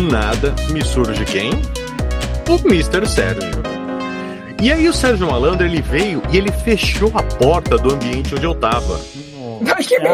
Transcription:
Already playing: C3 F#3 D#4
0.10 C4 D#4 F#4 G#4 C5, kick, closed hi-hat
0.22 F#5, closed hi-hat
0.34 G#1, snare, clap, closed hi-hat
0.45 closed hi-hat
0.57 C2 D#5, open hi-hat
0.69 closed hi-hat
0.81 B1 D#3 B3 C#4 D#4 F#4 B4 C#5, kick, closed hi-hat
0.93 closed hi-hat
1.04 closed hi-hat
1.16 B1 B4, closed hi-hat
1.28 C#5, snare, clap, closed hi-hat
1.40 closed hi-hat
1.52 G#1 C#5, kick, closed hi-hat
1.64 closed hi-hat
1.75 B4, closed hi-hat
1.87 closed hi-hat
1.99 B1 C#4 D#4 F#4 B4 D#5, kick, closed hi-hat
2.11 C#5, closed hi-hat
2.23 B1, snare, clap, closed hi-hat
2.34 closed hi-hat
2.46 A#1 D#5, open hi-hat
2.58 closed hi-hat
2.70 A1 E3 A3 C#4 E4 A4 C#5, kick, closed hi-hat
2.82 closed hi-hat
2.93 closed hi-hat
3.05 A1 E5, kick, closed hi-hat
3.17 A2 C#5, snare, clap, closed hi-hat
3.29 closed hi-hat
3.41 E5, closed hi-hat
3.53 A1, closed hi-hat
3.64 F#3 G#3 C4 D#4 F#4 G#4 C5 D#5
3.88 C4 D#4 F#4 G#4 C5
4.00 C5
4.59 C#2 C#3 G#3 C#4 E4 G#4 C#5 E5, kick, downlifter
4.94 B1
5.06 C#2 F#5, snare, clap
5.29 E2 C#4 E4 G#4 B4 E5, kick
5.53 C#2 E5
5.77 C#2, kick
5.88 C#4 E4 G#4 B4
6.00 F#5, snare, clap
6.24 C2 C3 F#3 D#4 F#4 G#4 C5
6.47 C2 D#5, kick, closed hi-hat
6.59 closed hi-hat
6.71 closed hi-hat
6.83 B1, kick, closed hi-hat
6.95 C2, snare, clap, closed hi-hat
7.07 closed hi-hat
7.18 G#1 D#4 F#4 G#4 C5, closed hi-hat
7.30 closed hi-hat
7.42 C2, closed hi-hat
7.54 closed hi-hat
7.66 B1 C5, kick, closed hi-hat
7.77 D#4 F#4 G#4 C5, closed hi-hat
7.89 snare, closed hi-hat
8.01 snare, closed hi-hat
8.13 D2, snare, closed hi-hat
8.25 snare, closed hi-hat
8.36 C#2 C#3 G#3 C#4 E4 G#4 C#5, kick, snare
8.72 C#2 C#4 E4 G#4 C#5, kick, crash

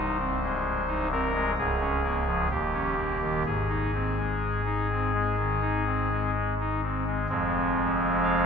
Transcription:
Already playing: C1 C2 D#4 C5
0.19 C4
0.42 G#3
0.88 D#4
1.12 C4 A#4
1.34 G#3
1.58 C#1 C#2 G#4
1.81 C#4
2.03 A#3
2.26 F3
2.50 D#1 D#2 G4
2.73 C#4
2.97 A#3
3.22 D#3
3.46 G#1 G#2 G#4
3.69 D#4
3.95 C4
4.18 G#3
4.66 D#4
4.91 C4
5.14 G#3
5.38 D#3
5.62 D#4
5.87 C4
6.12 G#3
6.60 D#4
6.83 C4
7.07 G#3
7.29 F1 F2 F3 G#3 C4
8.23 F5

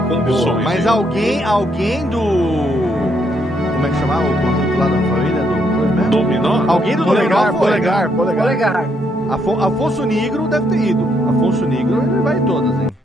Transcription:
Already playing: E2 B2 E3 G#3 B3 E4 G#4 E5
0.55 E2 D3
0.90 A3
1.09 F#3
1.70 F#4
3.18 A4
6.86 E2 C#3 E5
8.33 B3
9.09 E4

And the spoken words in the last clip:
condições. Boa. Mas de- alguém, alguém do. Como é que chamava o conjunto lá do Rafael Ilha? Do coisa mesmo? Dominó? Alguém do Dominó Polegar, foi. polegar, polegar. Polegar. Afo- Afonso Negro deve ter ido. Afonso Negro, ele vai em todas, hein?